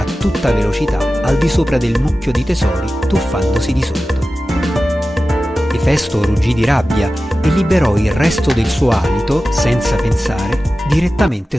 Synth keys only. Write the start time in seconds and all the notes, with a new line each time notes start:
Already playing: G3 A3 C4 D4 F4 A4 D5
0.21 E5
0.35 D5
0.47 G3 A#3 D4 F4 A5
1.01 G3 A3 D4 F4 A5
1.07 A#3
2.61 G3 C4 D4 E4 A#4
3.15 G3 C4 D4 E4 A#4
4.22 C6
4.49 F3 A#3 C4 C#4 A4
4.56 D4
5.29 F3 A#3 C4 D4 E4
6.90 G3 A3 C4 D4 A4
7.43 G3 A3 C4 D4 A4
8.24 F5
8.51 G5
9.04 G3 A#3 D4 F4 A5
9.58 G3 A#3 D4 F4 A5
11.19 G3 C4 D4 E4 A#4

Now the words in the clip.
a tutta velocità al di sopra del mucchio di tesori, tuffandosi di sotto. Efesto ruggì di rabbia e liberò il resto del suo alito, senza pensare, direttamente